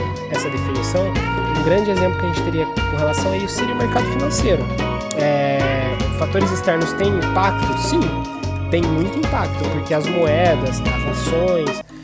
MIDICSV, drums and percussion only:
0, 0, Header, 1, 2, 480
1, 0, Start_track
1, 0, Tempo, 808843
1, 202, Time_signature, 4, 2, 24, 8
1, 7010, End_track
2, 0, Start_track
2, 0, Title_t, "Drums"
2, 97, Note_on_c, 9, 42, 54
2, 156, Note_off_c, 9, 42, 0
2, 204, Note_on_c, 9, 42, 102
2, 205, Note_on_c, 9, 60, 67
2, 263, Note_off_c, 9, 42, 0
2, 264, Note_off_c, 9, 60, 0
2, 340, Note_on_c, 9, 42, 45
2, 399, Note_off_c, 9, 42, 0
2, 447, Note_on_c, 9, 42, 77
2, 507, Note_off_c, 9, 42, 0
2, 572, Note_on_c, 9, 42, 60
2, 632, Note_off_c, 9, 42, 0
2, 684, Note_on_c, 9, 36, 112
2, 686, Note_on_c, 9, 42, 84
2, 689, Note_on_c, 9, 38, 110
2, 743, Note_off_c, 9, 36, 0
2, 745, Note_off_c, 9, 42, 0
2, 749, Note_off_c, 9, 38, 0
2, 816, Note_on_c, 9, 60, 59
2, 875, Note_off_c, 9, 60, 0
2, 920, Note_on_c, 9, 46, 56
2, 930, Note_on_c, 9, 61, 72
2, 979, Note_off_c, 9, 46, 0
2, 989, Note_off_c, 9, 61, 0
2, 1056, Note_on_c, 9, 42, 55
2, 1115, Note_off_c, 9, 42, 0
2, 1163, Note_on_c, 9, 60, 56
2, 1167, Note_on_c, 9, 42, 99
2, 1222, Note_off_c, 9, 60, 0
2, 1227, Note_off_c, 9, 42, 0
2, 1403, Note_on_c, 9, 42, 67
2, 1406, Note_on_c, 9, 60, 79
2, 1463, Note_off_c, 9, 42, 0
2, 1465, Note_off_c, 9, 60, 0
2, 1642, Note_on_c, 9, 36, 118
2, 1642, Note_on_c, 9, 42, 107
2, 1646, Note_on_c, 9, 38, 120
2, 1701, Note_off_c, 9, 42, 0
2, 1702, Note_off_c, 9, 36, 0
2, 1706, Note_off_c, 9, 38, 0
2, 1772, Note_on_c, 9, 42, 52
2, 1831, Note_off_c, 9, 42, 0
2, 1884, Note_on_c, 9, 46, 71
2, 1886, Note_on_c, 9, 61, 85
2, 1943, Note_off_c, 9, 46, 0
2, 1945, Note_off_c, 9, 61, 0
2, 2017, Note_on_c, 9, 42, 52
2, 2076, Note_off_c, 9, 42, 0
2, 2122, Note_on_c, 9, 42, 96
2, 2125, Note_on_c, 9, 60, 66
2, 2182, Note_off_c, 9, 42, 0
2, 2184, Note_off_c, 9, 60, 0
2, 2257, Note_on_c, 9, 42, 49
2, 2317, Note_off_c, 9, 42, 0
2, 2367, Note_on_c, 9, 42, 81
2, 2426, Note_off_c, 9, 42, 0
2, 2490, Note_on_c, 9, 42, 61
2, 2549, Note_off_c, 9, 42, 0
2, 2602, Note_on_c, 9, 36, 105
2, 2604, Note_on_c, 9, 42, 87
2, 2607, Note_on_c, 9, 38, 110
2, 2661, Note_off_c, 9, 36, 0
2, 2663, Note_off_c, 9, 42, 0
2, 2667, Note_off_c, 9, 38, 0
2, 2733, Note_on_c, 9, 60, 62
2, 2793, Note_off_c, 9, 60, 0
2, 2838, Note_on_c, 9, 42, 77
2, 2843, Note_on_c, 9, 61, 71
2, 2897, Note_off_c, 9, 42, 0
2, 2903, Note_off_c, 9, 61, 0
2, 2972, Note_on_c, 9, 42, 53
2, 3032, Note_off_c, 9, 42, 0
2, 3078, Note_on_c, 9, 60, 61
2, 3086, Note_on_c, 9, 42, 97
2, 3137, Note_off_c, 9, 60, 0
2, 3145, Note_off_c, 9, 42, 0
2, 3323, Note_on_c, 9, 42, 66
2, 3323, Note_on_c, 9, 60, 77
2, 3382, Note_off_c, 9, 42, 0
2, 3382, Note_off_c, 9, 60, 0
2, 3560, Note_on_c, 9, 42, 104
2, 3561, Note_on_c, 9, 36, 118
2, 3565, Note_on_c, 9, 38, 119
2, 3619, Note_off_c, 9, 42, 0
2, 3620, Note_off_c, 9, 36, 0
2, 3624, Note_off_c, 9, 38, 0
2, 3690, Note_on_c, 9, 42, 58
2, 3750, Note_off_c, 9, 42, 0
2, 3803, Note_on_c, 9, 61, 93
2, 3804, Note_on_c, 9, 42, 62
2, 3862, Note_off_c, 9, 61, 0
2, 3863, Note_off_c, 9, 42, 0
2, 3938, Note_on_c, 9, 42, 51
2, 3997, Note_off_c, 9, 42, 0
2, 4041, Note_on_c, 9, 60, 70
2, 4044, Note_on_c, 9, 42, 99
2, 4101, Note_off_c, 9, 60, 0
2, 4103, Note_off_c, 9, 42, 0
2, 4178, Note_on_c, 9, 42, 50
2, 4238, Note_off_c, 9, 42, 0
2, 4286, Note_on_c, 9, 42, 74
2, 4346, Note_off_c, 9, 42, 0
2, 4411, Note_on_c, 9, 42, 61
2, 4471, Note_off_c, 9, 42, 0
2, 4521, Note_on_c, 9, 36, 100
2, 4525, Note_on_c, 9, 42, 87
2, 4528, Note_on_c, 9, 38, 118
2, 4580, Note_off_c, 9, 36, 0
2, 4584, Note_off_c, 9, 42, 0
2, 4587, Note_off_c, 9, 38, 0
2, 4654, Note_on_c, 9, 60, 61
2, 4713, Note_off_c, 9, 60, 0
2, 4757, Note_on_c, 9, 42, 80
2, 4765, Note_on_c, 9, 61, 68
2, 4816, Note_off_c, 9, 42, 0
2, 4824, Note_off_c, 9, 61, 0
2, 4893, Note_on_c, 9, 42, 52
2, 4952, Note_off_c, 9, 42, 0
2, 5001, Note_on_c, 9, 60, 54
2, 5005, Note_on_c, 9, 42, 99
2, 5061, Note_off_c, 9, 60, 0
2, 5065, Note_off_c, 9, 42, 0
2, 5241, Note_on_c, 9, 42, 69
2, 5242, Note_on_c, 9, 60, 83
2, 5300, Note_off_c, 9, 42, 0
2, 5302, Note_off_c, 9, 60, 0
2, 5478, Note_on_c, 9, 42, 118
2, 5480, Note_on_c, 9, 36, 113
2, 5483, Note_on_c, 9, 38, 124
2, 5538, Note_off_c, 9, 42, 0
2, 5540, Note_off_c, 9, 36, 0
2, 5542, Note_off_c, 9, 38, 0
2, 5608, Note_on_c, 9, 42, 54
2, 5667, Note_off_c, 9, 42, 0
2, 5720, Note_on_c, 9, 42, 66
2, 5722, Note_on_c, 9, 61, 91
2, 5779, Note_off_c, 9, 42, 0
2, 5782, Note_off_c, 9, 61, 0
2, 5853, Note_on_c, 9, 42, 58
2, 5912, Note_off_c, 9, 42, 0
2, 5959, Note_on_c, 9, 42, 94
2, 5959, Note_on_c, 9, 60, 67
2, 6018, Note_off_c, 9, 42, 0
2, 6019, Note_off_c, 9, 60, 0
2, 6093, Note_on_c, 9, 42, 46
2, 6153, Note_off_c, 9, 42, 0
2, 6204, Note_on_c, 9, 42, 79
2, 6263, Note_off_c, 9, 42, 0
2, 6327, Note_on_c, 9, 42, 63
2, 6387, Note_off_c, 9, 42, 0
2, 6441, Note_on_c, 9, 36, 113
2, 6441, Note_on_c, 9, 42, 81
2, 6445, Note_on_c, 9, 38, 109
2, 6500, Note_off_c, 9, 36, 0
2, 6501, Note_off_c, 9, 42, 0
2, 6504, Note_off_c, 9, 38, 0
2, 6573, Note_on_c, 9, 60, 61
2, 6632, Note_off_c, 9, 60, 0
2, 6675, Note_on_c, 9, 42, 81
2, 6686, Note_on_c, 9, 61, 68
2, 6734, Note_off_c, 9, 42, 0
2, 6745, Note_off_c, 9, 61, 0
2, 6812, Note_on_c, 9, 42, 54
2, 6872, Note_off_c, 9, 42, 0
2, 6921, Note_on_c, 9, 60, 59
2, 6923, Note_on_c, 9, 42, 101
2, 6981, Note_off_c, 9, 60, 0
2, 6983, Note_off_c, 9, 42, 0
2, 7010, End_track
0, 0, End_of_file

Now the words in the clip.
essa definição, um grande exemplo que a gente teria com relação a isso seria o mercado financeiro. É, fatores externos têm impacto? Sim, tem muito impacto, porque as moedas, as ações,